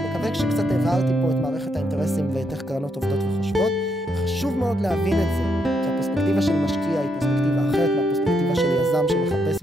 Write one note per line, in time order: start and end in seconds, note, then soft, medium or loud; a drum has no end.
0.00 0.90 G2 medium
0.00 0.92 D3 medium
0.00 0.18 B3 medium
0.00 0.38 D4 soft
0.00 0.91 E4 loud
0.19 0.90 B3 soft
0.39 0.70 A2 medium
0.39 0.92 D4 medium
0.70 0.91 B2 medium
0.92 1.43 C3 medium
0.92 3.02 C4 medium
1.44 muted steel-string acoustic guitar stroke medium
1.76 2.48 G2 medium
1.98 2.28 G3 soft
2.29 4.40 G3 soft
2.49 muted steel-string acoustic guitar stroke medium
3.02 3.54 G2 medium
3.02 3.55 G4 medium
3.55 4.06 A4 loud
3.55 muted steel-string acoustic guitar stroke medium
4.08 4.60 F2 medium
4.08 4.90 A4 medium
4.41 5.42 G3 soft
4.61 4.91 G2 medium
4.91 5.12 F2 medium
4.91 5.11 G4 medium
5.12 5.63 E2 medium
5.12 6.17 E4 loud
5.44 8.26 G3 soft
5.64 6.16 C4 medium
5.64 muted steel-string acoustic guitar stroke medium
6.17 6.69 G2 medium
6.17 6.68 D4 loud
6.47 7.21 E4 medium
6.69 7.20 D4 loud
6.69 muted steel-string acoustic guitar stroke medium
7.22 7.73 C3 medium
7.22 8.26 D4 loud
7.74 8.26 G4 loud
7.74 muted steel-string acoustic guitar stroke medium
8.26 8.78 F3 medium
8.26 8.57 A4 loud
8.57 9.09 B4 loud
8.78 9.10 E3 medium
9.10 9.31 F3 medium
9.10 9.31 A4 medium
9.31 9.58 G2 medium
9.31 9.58 G4 loud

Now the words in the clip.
מקווה שקצת הבהרתי פה את מערכת האינטרסים ואת איך קרנות עובדות וחושבות חשוב מאוד להבין את זה כי הפרספקטיבה של משקיע היא פרספקטיבה אחרת מהפרספקטיבה של יזם שמחפש